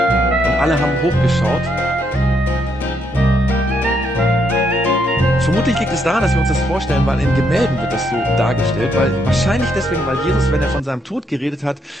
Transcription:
Already playing: F5
0.09 B1 B2 F3 B3 D4 G#4 B4
0.31 E5
0.44 B2 F3 B3 D4 G#4 B4
0.64 B3 D4 G#4 B4 D5
0.77 B2 F3 B3 D4 G#4 B4
0.96 B3 D4 G#4 B4
1.08 F1 F3 C4 D#4 G#4 B4
1.14 C5
1.45 F3 C4 D#4 G#4 D#5
1.64 C4 D#4 G#4 F5
1.77 F3 C4 D#4 G#4
1.98 C4 D#4 G#4
2.02 C5
2.11 C2 F3 C4 D#4 G#4
2.15 D#5
2.46 F3 C4 D#4 G#4
2.67 C4 D#4 G#4
2.80 F3 C4 D#4 G#4
3.01 C4 D#4 G#4
3.14 C2 C3 G3 A#3 E4 G4 D#5
3.48 C3 G3 A#3 E4 G4 G5
3.67 A#3 E4 G4 G#5
3.82 C3 G3 A#3 E4 G4 A#5
4.02 A#3 E4 G4 G5
4.15 A#1 F3 G#3 C#4 F4 A#4 F5
4.49 F3 G#3 C#4 F4 A#4 G#5
4.70 C#4 F4 A#4 A#5
4.84 F3 G#3 C#4 F4 A#4 C6
5.04 C#4 F4 A#4 A#5
5.17 F1 F3 C4 D#4 G#4
5.22 C5
5.53 F3 C4 D#4 G#4 D#5
5.73 C4 D#4 G#4 F5
5.86 F3 C4 D#4 G#4 G5
6.06 C4 D#4 G#4
6.20 C2 F3 C4 D#4 G#4
6.54 F3 C4 D#4 G#4
6.74 C4 D#4 G#4
6.88 C2 C3 G3 A#3 E4 G4
7.09 A#3 E4 G4
7.22 F1 F3 C4 D#4 G#4 C5
7.56 F3 C4 D#4 G#4 D#5
7.77 C4 D#4 G#4 F5
7.90 F3 C4 D#4 G#4 G5
8.11 C4 D#4 G#4 F5
8.24 A#1 F3 G#3 C#4 F4 A#4
8.46 D#5
8.58 G#1 F3 G#3 C#4 F4 A#4
8.78 C#4 F4 A#4 C#5
8.91 G1 F3 G#3 C#4 F4 A#4
9.12 C#4 F4 A#4
9.25 F1 F3 C4 D#4 G#4 D#5
9.59 F3 C4 D#4 G#4 C5
9.80 C4 D#4 G#4 A#4
9.94 F3 C4 D#4 G#4
9.98 G#4
10.15 C4 D#4 G#4 A#4
10.27 C2 F3 C4 D#4 G#4
10.53 C5
10.62 F3 C4 D#4 G#4

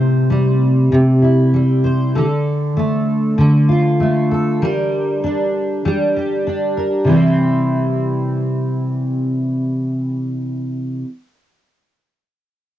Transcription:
Already playing: C3 E4 C5
0.30 G3
0.92 C3
1.22 E4
1.54 G3
1.84 C5
2.15 D3 A4
2.77 A3
3.38 D3
3.69 F4
4.00 A3
4.31 A4
4.62 G3 A#4
5.24 D4
5.85 G3
6.16 G4
6.47 D4
6.77 A#4
7.04 C3 E3
7.10 G3 C4
7.14 E4 C5

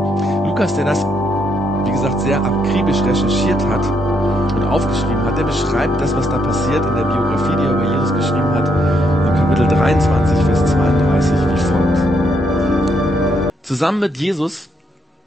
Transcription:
Already playing: G1 G2 G3 C4 D4 F4 G4 A#4 G5
8.10 D3 D5
8.76 F2
9.27 D#3
9.92 D2
10.42 D3
11.49 G3
11.56 F3
12.94 G4

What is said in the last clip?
Lukas, der das, wie gesagt, sehr akribisch recherchiert hat und aufgeschrieben hat, der beschreibt das, was da passiert in der Biografie, die er über Jesus geschrieben hat, im Kapitel 23, Vers 32, wie folgt. Zusammen mit Jesus,